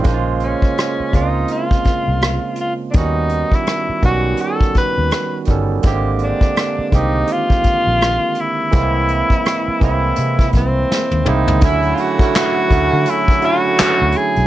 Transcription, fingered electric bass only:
X:1
M:4/4
L:1/16
Q:"Swing 16ths" 1/4=83
K:Bbmix
V:1 name="Fingered electric bass" clef=bass
B,,,3 z3 _D,,2 z3 C,,2 z3 | E,,3 z3 =B,,,2 z3 E,, z2 G,,,2 | A,,,3 z3 C,,2 z3 B,,,2 z3 | C,,3 z3 C,,2 C,2 C,,2 z ^D,, C,, _D,, |
D,,2 z4 D,, D, z4 z D,, z =B,,, |]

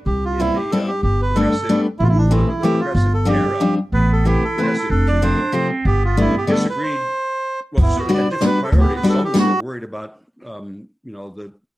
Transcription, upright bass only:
X:1
M:3/4
L:1/8
Q:"Swing" 1/4=188
K:Gmix
V:1 name="Upright bass" clef=bass
C,,4 z2 | G,,,4 z2 | A,,,4 z2 | G,,,4 z2 |
A,,,4 z2 | F,,,4 z2 | G,,,4 z2 | z6 |
[K:G] G,,, z4 z | D,, z4 z |]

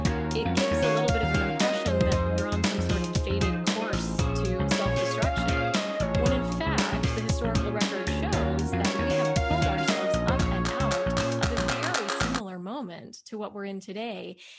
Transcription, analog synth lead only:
X:1
M:4/4
L:1/16
Q:"Swing 16ths" 1/4=116
K:Bbm
V:1 name="Analog synth lead"
z4 d4 f4 e2 c2- | c2 z12 z2 | z4 d4 f4 e2 d2- | d2 z12 z2 |
z4 d4 f3 f e3 d- | d12 z4 |]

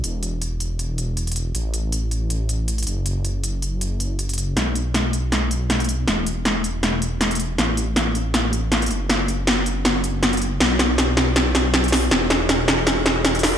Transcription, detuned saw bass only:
X:1
M:4/4
L:1/8
Q:"Swing 16ths" 1/4=159
K:Elyd
V:1 name="Detuned saw bass" clef=bass
E,,,8 | =A,,,6- A,,, F,,,- | F,,,8 | B,,,8 |
E,,,8 | =A,,,6- A,,, F,,,- | F,,,8 | B,,,8 |
E,,,8 |]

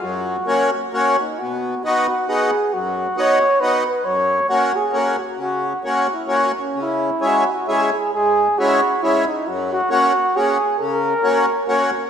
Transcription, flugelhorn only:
X:1
M:3/4
L:1/8
Q:"Swing" 1/4=134
K:F#
V:1 name="Flugelhorn"
F4 z D | [K:B] F2 F2 G2 | F2 c2 B B | c2 F G A F |
F2 z E F C | E2 F F G G | G2 F2 E D | F F F2 G2 |
A4- A z |]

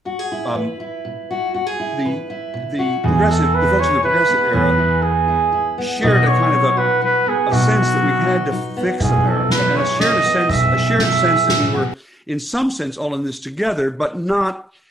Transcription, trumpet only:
X:1
M:3/4
L:1/8
Q:1/4=121
K:E
V:1 name="Trumpet"
z6 | z6 | G A B c B2 | B2 G3 z |
d c2 B B G | F4- F z | G A B c d2 | e2 e3 z |]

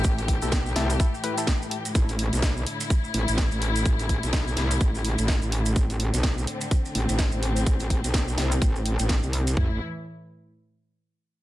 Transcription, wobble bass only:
X:1
M:4/4
L:1/16
Q:"Swing 16ths" 1/4=126
K:Am
V:1 name="Wobble bass" clef=bass
A,,,3 B,,,3 C,,2 z8 | A,,,3 B,,,3 z4 A,,, A,,,2 A,,,3 | A,,,3 B,,,3 C,,2 A,,,3 A,,,2 A,,,3 | A,,,3 B,,,3 z4 A,,, A,,,2 A,,,3 |
A,,,3 B,,,3 C,,2 A,,,3 A,,,2 C,,3 | A,,,2 z12 z2 |]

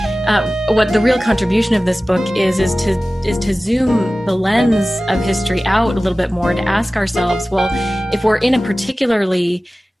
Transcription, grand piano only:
X:1
M:3/4
L:1/8
Q:"Swing" 1/4=141
K:Cphr
V:1 name="Grand piano"
[G,CFB] z3 [F,B,EA]2- | [F,B,EA] z3 [G,CFB]2 | [F,B,EA] z2 [G,CFB] z2 | [A,DGc] z2 [E,A,DG] z2 |
[G,CFB] z2 [G,CFB] z2 | [G,CFB] z2 [F,B,EB] z2 | [G,CFB] z3 [G,CFB] z |]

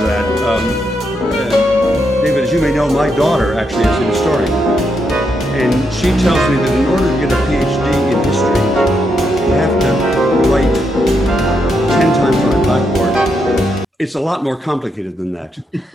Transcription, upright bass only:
X:1
M:4/4
L:1/8
Q:"Swing" 1/4=191
K:Ab
V:1 name="Upright bass" clef=bass
E,,3 =D,, =B,,,4 | A,,,3 G,,, C,,4 | G,,,3 B,,, C,,3 z | [K:Fm] F,,2 E,,2 C,, z B,,,2 |
=B,,,2 ^C,, z =A,,,2 B,,,2 | D,,2 C,,2 B,,,2 (3C,, A,,, F,,, | D,,2 F,,2 G,,2 A,, z | _G,,2 F,, z E,,2 D,, z |
C,,2 A,,,2 B,,, z G,,,2 | F,,,2 =A,,,2 =B,,, z C,,2 | G,,2 F,, z E,,2 G,,2 |]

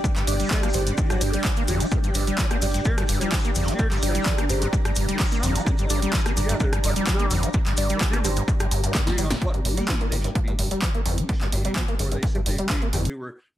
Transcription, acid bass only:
X:1
M:4/4
L:1/16
Q:1/4=128
K:Gm
V:1 name="Acid bass" clef=bass
G,, G,, G,, G, F, B, G,, G,, _A,, G,, G,, G, F, B, F,, G, | G,, G,, G,, G, F, B, G,, G,, _A,, G,, G,, G, F, B, F,, G, | G,, G,, G,, G, F, B, G,, G,, _A,, G,, G,, G, F, B, F,, G, | G,, G,, G,, G, F, B, G,, G,, _A,, G,, G,, G, F, B, F,, G, |
G,, G,, G,, G, F, B, G,, G,, _A,, G,, G,, G,, G,, F,, G, B,, | G,, G,, G,, G, F, B, G,, G,, _A,, G,, G,, G, F, B, F,, G, | G,, G,, G,, G, F, B, G,, G,, _A,, G,, G,, G, F, B, F,, G, |]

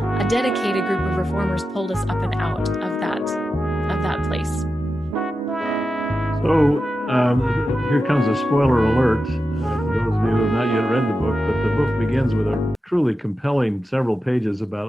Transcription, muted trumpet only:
X:1
M:4/4
L:1/16
Q:1/4=94
K:F#mix
V:1 name="Muted trumpet"
F8 A2 z2 G A F2 | D4 D2 G8 z2 | F2 E6 B2 B2 G F A2 | B2 c4 B4 z2 G A2 F |
G6 A8 z2 |]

